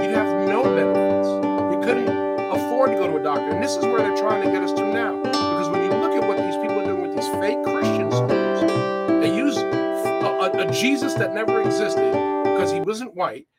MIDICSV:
0, 0, Header, 1, 2, 480
1, 0, Start_track
1, 0, Key_signature, 1, "major"
1, 0, Tempo, 479233
1, 621, Time_signature, 4, 2, 24, 8
1, 12858, End_track
2, 0, Start_track
2, 0, Title_t, "Steel-string acoustic guitar"
2, 0, Program_c, 0, 25
2, 0, Note_on_c, 0, 43, 85
2, 0, Note_on_c, 0, 55, 56
2, 0, Note_on_c, 0, 62, 65
2, 0, Note_on_c, 0, 67, 66
2, 0, Note_on_c, 0, 71, 60
2, 112, Note_off_c, 0, 43, 0
2, 147, Note_off_c, 0, 62, 0
2, 147, Note_on_c, 0, 43, 74
2, 158, Note_on_c, 0, 62, 64
2, 331, Note_off_c, 0, 71, 0
2, 455, Note_off_c, 0, 67, 0
2, 467, Note_on_c, 0, 67, 58
2, 591, Note_off_c, 0, 43, 0
2, 606, Note_off_c, 0, 67, 0
2, 609, Note_off_c, 0, 62, 0
2, 623, Note_off_c, 0, 55, 0
2, 631, Note_on_c, 0, 43, 67
2, 639, Note_on_c, 0, 55, 50
2, 647, Note_on_c, 0, 62, 50
2, 652, Note_on_c, 0, 67, 52
2, 662, Note_on_c, 0, 71, 55
2, 943, Note_off_c, 0, 67, 0
2, 947, Note_on_c, 0, 67, 54
2, 1073, Note_off_c, 0, 43, 0
2, 1102, Note_on_c, 0, 43, 64
2, 1425, Note_off_c, 0, 62, 0
2, 1429, Note_on_c, 0, 62, 55
2, 1548, Note_off_c, 0, 43, 0
2, 1583, Note_on_c, 0, 43, 82
2, 1905, Note_off_c, 0, 67, 0
2, 1909, Note_on_c, 0, 67, 53
2, 2028, Note_off_c, 0, 43, 0
2, 2070, Note_on_c, 0, 43, 69
2, 2072, Note_off_c, 0, 62, 0
2, 2076, Note_on_c, 0, 62, 53
2, 2379, Note_off_c, 0, 67, 0
2, 2383, Note_on_c, 0, 67, 59
2, 2512, Note_off_c, 0, 43, 0
2, 2546, Note_off_c, 0, 62, 0
2, 2546, Note_on_c, 0, 43, 70
2, 2550, Note_on_c, 0, 62, 53
2, 2865, Note_off_c, 0, 67, 0
2, 2869, Note_on_c, 0, 67, 58
2, 2990, Note_off_c, 0, 43, 0
2, 3035, Note_on_c, 0, 43, 66
2, 3357, Note_off_c, 0, 62, 0
2, 3361, Note_on_c, 0, 62, 51
2, 3475, Note_off_c, 0, 43, 0
2, 3517, Note_on_c, 0, 43, 75
2, 3827, Note_off_c, 0, 67, 0
2, 3831, Note_on_c, 0, 67, 57
2, 3955, Note_off_c, 0, 43, 0
2, 3987, Note_on_c, 0, 43, 71
2, 3990, Note_off_c, 0, 62, 0
2, 3994, Note_on_c, 0, 62, 57
2, 4168, Note_off_c, 0, 71, 0
2, 4303, Note_off_c, 0, 67, 0
2, 4307, Note_on_c, 0, 67, 63
2, 4430, Note_off_c, 0, 43, 0
2, 4452, Note_on_c, 0, 43, 60
2, 4457, Note_off_c, 0, 62, 0
2, 4461, Note_on_c, 0, 62, 54
2, 4467, Note_off_c, 0, 55, 0
2, 4774, Note_off_c, 0, 67, 0
2, 4778, Note_on_c, 0, 67, 57
2, 4903, Note_off_c, 0, 43, 0
2, 4929, Note_on_c, 0, 43, 68
2, 5247, Note_off_c, 0, 62, 0
2, 5251, Note_on_c, 0, 60, 51
2, 5340, Note_off_c, 0, 60, 0
2, 5340, Note_on_c, 0, 62, 49
2, 5381, Note_off_c, 0, 43, 0
2, 5418, Note_on_c, 0, 43, 82
2, 5741, Note_off_c, 0, 67, 0
2, 5745, Note_on_c, 0, 67, 60
2, 5865, Note_off_c, 0, 43, 0
2, 5900, Note_off_c, 0, 62, 0
2, 5916, Note_on_c, 0, 43, 72
2, 5922, Note_on_c, 0, 62, 54
2, 6221, Note_off_c, 0, 67, 0
2, 6225, Note_on_c, 0, 67, 62
2, 6354, Note_off_c, 0, 43, 0
2, 6371, Note_off_c, 0, 62, 0
2, 6380, Note_on_c, 0, 43, 65
2, 6389, Note_on_c, 0, 62, 50
2, 6696, Note_off_c, 0, 67, 0
2, 6700, Note_on_c, 0, 67, 57
2, 6827, Note_off_c, 0, 43, 0
2, 6861, Note_on_c, 0, 43, 69
2, 7171, Note_off_c, 0, 62, 0
2, 7183, Note_on_c, 0, 62, 49
2, 7307, Note_off_c, 0, 43, 0
2, 7345, Note_on_c, 0, 43, 77
2, 7671, Note_off_c, 0, 67, 0
2, 7675, Note_on_c, 0, 67, 58
2, 7788, Note_off_c, 0, 43, 0
2, 7828, Note_on_c, 0, 45, 61
2, 8123, Note_off_c, 0, 45, 0
2, 8127, Note_on_c, 0, 47, 62
2, 8283, Note_off_c, 0, 62, 0
2, 8295, Note_off_c, 0, 47, 0
2, 8299, Note_on_c, 0, 48, 64
2, 8307, Note_on_c, 0, 55, 55
2, 8316, Note_off_c, 0, 67, 0
2, 8316, Note_on_c, 0, 64, 48
2, 8320, Note_on_c, 0, 67, 50
2, 8321, Note_on_c, 0, 72, 61
2, 8623, Note_off_c, 0, 67, 0
2, 8627, Note_off_c, 0, 64, 0
2, 8627, Note_on_c, 0, 64, 61
2, 8695, Note_off_c, 0, 64, 0
2, 8695, Note_on_c, 0, 67, 48
2, 8746, Note_off_c, 0, 48, 0
2, 8766, Note_on_c, 0, 48, 73
2, 9097, Note_on_c, 0, 64, 56
2, 9219, Note_off_c, 0, 48, 0
2, 9252, Note_on_c, 0, 48, 73
2, 9565, Note_off_c, 0, 67, 0
2, 9577, Note_on_c, 0, 67, 57
2, 9702, Note_off_c, 0, 48, 0
2, 9730, Note_off_c, 0, 64, 0
2, 9730, Note_on_c, 0, 48, 63
2, 9742, Note_on_c, 0, 64, 53
2, 10061, Note_off_c, 0, 67, 0
2, 10065, Note_on_c, 0, 67, 58
2, 10181, Note_off_c, 0, 48, 0
2, 10200, Note_off_c, 0, 64, 0
2, 10210, Note_off_c, 0, 72, 0
2, 10221, Note_on_c, 0, 48, 63
2, 10227, Note_on_c, 0, 64, 51
2, 10548, Note_off_c, 0, 67, 0
2, 10552, Note_on_c, 0, 67, 51
2, 10667, Note_off_c, 0, 48, 0
2, 10702, Note_on_c, 0, 48, 69
2, 11017, Note_off_c, 0, 64, 0
2, 11035, Note_on_c, 0, 64, 52
2, 11147, Note_off_c, 0, 48, 0
2, 11178, Note_on_c, 0, 48, 77
2, 11494, Note_off_c, 0, 67, 0
2, 11498, Note_on_c, 0, 67, 64
2, 11625, Note_off_c, 0, 48, 0
2, 11659, Note_on_c, 0, 48, 68
2, 11661, Note_off_c, 0, 64, 0
2, 11673, Note_on_c, 0, 64, 57
2, 11982, Note_off_c, 0, 67, 0
2, 11986, Note_on_c, 0, 67, 60
2, 12106, Note_off_c, 0, 48, 0
2, 12126, Note_off_c, 0, 64, 0
2, 12143, Note_off_c, 0, 55, 0
2, 12144, Note_on_c, 0, 43, 69
2, 12157, Note_on_c, 0, 62, 48
2, 12465, Note_off_c, 0, 67, 0
2, 12469, Note_on_c, 0, 67, 61
2, 12589, Note_off_c, 0, 43, 0
2, 12627, Note_on_c, 0, 43, 64
2, 12858, Note_off_c, 0, 43, 0
2, 12858, Note_off_c, 0, 62, 0
2, 12858, Note_off_c, 0, 67, 0
2, 12858, End_track
0, 0, End_of_file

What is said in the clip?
You'd have no benefits. You couldn't Right. afford to go to a doctor. And this is where they're trying to get us to now. Because when you look at what these people are doing with these fake Christian schools, they use a Jesus that never existed because he wasn't white.